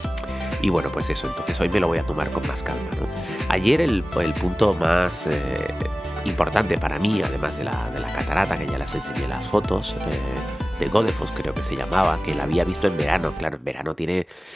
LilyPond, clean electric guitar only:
\new Staff \with { instrumentName = "Clean electric guitar" } { \time 4/4 \key c \lydian \tempo 4 = 125 e''4 c''4 c''8 d''4 c''8~ | c''4 a'4 g'4 c''4 | d''8 e''4. d''4 e''4 | d''2 r4 e''4 |
fis''4 e''4 e''8 fis''4. | e''4 c''4 b'4 c''4 | d''4 b'4 g'2 | }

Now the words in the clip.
Y bueno, pues eso, entonces hoy me lo voy a tomar con más calma, ¿no? Ayer el, el punto más eh, importante para mí, además de la, de la catarata, que ya les enseñé las fotos, eh, de Godefos creo que se llamaba, que la había visto en verano. Claro, en verano tiene